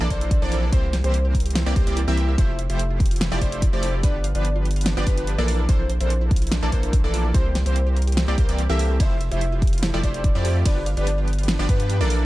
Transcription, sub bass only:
0.01 A#1
0.10 A#1
0.42 A#1
0.72 C2
1.04 C2
1.66 C2
1.76 C2
1.87 C2
2.08 C2
2.38 F1
2.70 F1
3.32 F1
3.41 F1
3.73 F1
4.04 G1
4.35 G1
4.97 G1
5.07 G1
5.38 A#1
5.69 A#1
6.01 A#1
6.63 A#1
6.72 A#1
7.04 A#1
7.34 C2
7.66 C2
8.28 C2
8.38 C2
8.49 C2
8.70 C2
9.00 F1
9.32 F1
9.94 F1
10.03 F1
10.35 F2
10.66 G1
10.97 G1
11.59 G1
11.69 G2
12.01 A#1

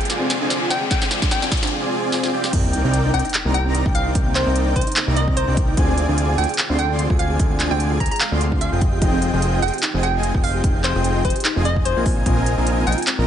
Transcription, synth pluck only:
0.71 G5
0.91 G5
1.31 G5
3.14 G5
3.54 G5
3.95 F5
4.35 C5
4.76 C5
5.16 D#5
5.37 C5
6.38 G5
6.79 G5
7.19 F5
7.71 G5
8.00 A#5
8.11 A#5
8.21 F5
8.61 F5
9.62 G5
10.03 G5
10.44 F5
10.84 C5
11.25 C5
11.65 D#5
11.85 C5
12.87 G5

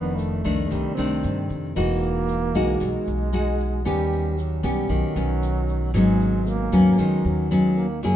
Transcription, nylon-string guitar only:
Already playing: F2 D#3 A3 D4
0.44 D#3 A3 D4
0.71 C3
0.97 D#3 A3 D4
1.76 E3 G#3 D#4 F#4
2.55 G#3 D#4 F#4
2.81 B2
3.33 G#3 D#4 F#4
3.85 D#3 B3 C#4 G4
4.63 B3 C#4 G4
4.89 D#3
5.16 B3 C#4
5.94 G#2 F#3 B3 C#4
6.72 F#3 B3 C#4
6.99 D#3
7.51 F#3 B3 C#4
8.04 F#3 A#3 E4 G#4

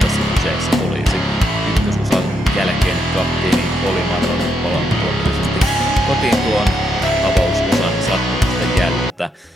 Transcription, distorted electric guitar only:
0.01 C#2 G#2 C#3
0.36 E2 B2 E3
0.71 C#2 G#2
1.06 C#2 G#2 C#3
1.41 A2 E3 A3
1.76 C#2 G#2
2.11 C#2 G#2
2.46 C#2 G#2 C#3
2.81 E2 B2 E3
4.91 C#2 G#2 C#3
5.60 C#2 G#2 C#3
8.06 B2 F#3 B3

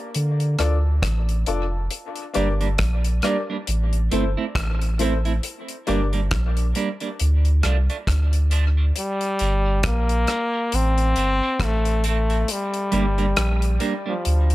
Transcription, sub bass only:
0.16 D3
0.59 D2
1.03 A1
1.48 F1
2.36 G1
2.79 A#1
3.68 A1
4.12 G1
4.56 A1
5.89 G1
6.32 A#1
7.21 D2
7.65 C2
8.08 D2
9.41 G1
9.85 A#1
10.73 A1
11.17 G1
11.60 A1
12.93 G1
13.38 A#1
14.26 D2

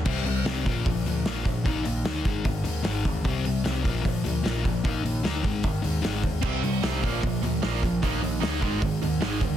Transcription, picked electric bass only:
0.06 C2
0.24 C2
0.45 C2
0.66 A#1
0.86 A#1
1.04 D2
1.24 A#1
1.46 A#1
1.66 A#1
1.85 A#1
2.05 D2
2.26 G#1
2.45 G#1
2.64 D#2
2.86 G#1
3.05 D2
3.25 C2
3.47 C2
3.66 C2
3.85 A#1
4.05 A#1
4.25 D2
4.45 A#1
4.65 A#1
4.85 A#1
5.04 A#1
5.23 D2
5.45 G#1
5.65 G#1
5.84 D#2
6.04 G#1
6.24 D#2
6.43 C2
6.62 C2
6.82 C2
7.04 A#1
7.24 A#1
7.41 D2
7.63 A#1
7.83 A#1
8.04 A#1
8.22 A#1
8.42 D2
8.62 G#1
8.82 G#1
9.02 D#2
9.22 G#1
9.42 D2

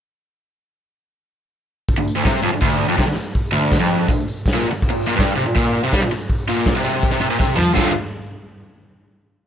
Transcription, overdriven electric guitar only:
1.98 D2
2.16 D2
2.25 C3
2.43 F2
2.53 D2
2.61 D2
2.88 F2
2.97 C3
3.07 D2
3.15 muted overdriven electric guitar stroke
3.52 D2
3.80 F2
4.09 D2
4.54 A#2
4.72 muted overdriven electric guitar stroke
4.90 A#2
5.07 A#2
5.16 G2
5.36 C3
5.46 A#2
5.55 A#2
5.84 C3
5.93 G3
6.01 A#2
6.12 muted overdriven electric guitar stroke
6.49 A#2
6.75 C3
6.84 C3
7.12 C3
7.21 C3
7.30 A#2
7.39 C3
7.55 F3
7.74 D2 A2 D3 A3 F4

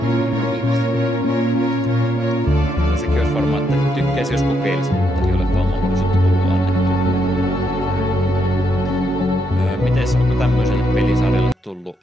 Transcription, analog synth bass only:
0.02 A#2
0.32 A#2
0.63 A#2
0.95 A#2
1.25 A#2
1.56 A#2
1.86 A#2
2.16 A#3
2.47 D2
2.77 D2
3.07 D2
3.38 D2
3.69 C#2
4.00 C#2
4.30 C#2
4.61 C#3
4.91 F#2
5.22 F#2
5.53 F#2
5.83 F#3
6.14 F#2
6.45 F#3
6.75 F#3
7.06 F#2
7.37 F#2
7.68 F#2
7.97 F#2
8.28 F#3
8.58 F#2
8.89 F#3
9.20 F#3
9.50 F#2
9.81 B2
10.12 B2
10.42 B2
10.74 B3
11.04 B2
11.34 B3

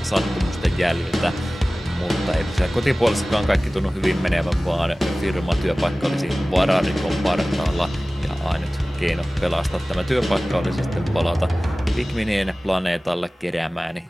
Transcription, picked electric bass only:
0.17 B1
0.41 E1
0.65 E1
0.89 E1
1.13 E1
1.37 E1
1.62 E1
1.86 E1
2.10 B1
2.34 E1
2.58 E1
2.82 E1
3.06 E1
3.30 E1
3.55 C#2
4.02 C#2
4.28 C#2
4.52 C#2
5.01 C#2
5.25 C#2
5.52 C#2
5.77 C#2
6.02 C#3
6.28 C#2
6.56 C#3
6.82 C#2
7.09 C#2
7.37 C#2
7.66 C#2
11.87 C#2

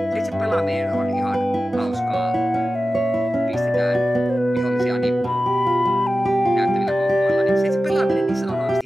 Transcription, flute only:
Already playing: E5
0.32 E5
1.13 G5
1.94 F#5
2.75 E5
3.54 D5
4.30 C5
4.37 B4
5.26 B5
6.07 G5
6.88 D5
7.69 C5
8.51 E5

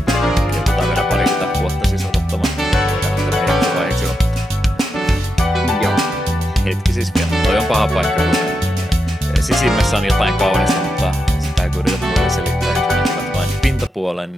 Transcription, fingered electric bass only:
0.07 A#1
0.37 G1
0.66 A1
1.11 B1
1.55 D2
1.84 F#2
2.14 E2
2.44 D2
2.73 G1
3.02 G1
3.47 A1
3.91 B1
4.20 A1
4.50 G1
5.09 F#1
5.38 E2
5.83 G2
6.27 E2
6.56 G2
6.86 F#2
7.15 E2
7.45 D2
7.74 D2
8.18 E2
8.62 F#2
8.92 E2
9.21 D2
9.50 A#1
9.81 G1
10.10 A1
10.54 B1
10.98 C#2
11.28 D2
11.58 C#2
11.87 B1
12.16 E1
12.46 E1
12.90 F#1
13.34 G1
13.64 F#1

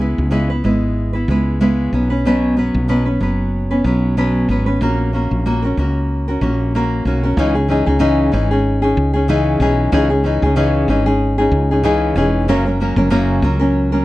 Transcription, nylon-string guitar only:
0.00 G#3 B3 E4 B4
0.31 C#3 G#3 B3 E4 B4
0.50 B3 E4 B4
0.64 G#3 B3 E4 B4
1.13 B3 E4 B4
1.29 G#3 B3 E4 B4
1.60 C#3 G#3 B3 E4 B4
1.93 F#3 B3 C#4 B4
2.10 B3 C#4 B4
2.25 B2 F#3 B3 C#4 B4
2.57 F#3 B3 C#4 B4
2.88 B2 F#3 B3 C#4 B4
3.05 B3 C#4 B4
3.20 F#3 B3 C#4 B4
3.71 B3 C#4 B4
3.85 F#3 B3 C#4 B4
4.17 B2 F#3 B3 C#4 B4
4.49 F#3 B3 C#4 B4
4.66 B3 C#4 B4
4.81 A#3 C#4 F#4 A#4
5.13 A#3 C#4 F#4 A#4
5.46 A#3 C#4 F#4 A#4
5.62 C#4 F#4 A#4
5.78 A#3 C#4 F#4 A#4
6.28 C#4 F#4 A#4
6.41 A#3 C#4 F#4 A#4
6.75 A#3 C#4 F#4 A#4
7.06 A#3 C#4 F#4 A#4
7.23 C#4 F#4 A#4
7.38 C#3 E3 C#4 D#4 G#4
7.55 C#4 D#4 G#4
7.68 E3 C#4 D#4 G#4
7.86 C#4 D#4 G#4
7.99 C#3 E3 C#4 D#4 G#4
8.32 E3 C#4 D#4 G#4
8.51 C#4 D#4 G#4
8.82 C#4 D#4 G#4
9.13 C#4 D#4 G#4
9.28 C#3 E3 C#4 D#4 G#4
9.60 E3 C#4 D#4 G#4
9.92 C#3 E3 C#4 D#4 G#4
10.10 C#4 D#4 G#4
10.24 E3 C#4 D#4 G#4
10.43 C#4 D#4 G#4
10.56 C#3 E3 C#4 D#4 G#4
10.89 E3 C#4 D#4 G#4
11.06 C#4 D#4 G#4
11.38 C#4 D#4 G#4
11.71 C#4 D#4 G#4
11.83 C#3 E3 C#4 D#4 G#4
12.16 E3 C#4 D#4 G#4
12.48 F#2 C#3 F#3 A#3 C#4 A#4
12.66 F#3 A#3 C#4 A#4
12.80 F#3 A#3 C#4 A#4
12.97 F#3 A#3 C#4 A#4
13.10 F#2 C#3 F#3 A#3 C#4 A#4
13.43 F#3 A#3 C#4 A#4
13.59 F#3 A#3 C#4 A#4
13.92 F#3 A#3 C#4 A#4

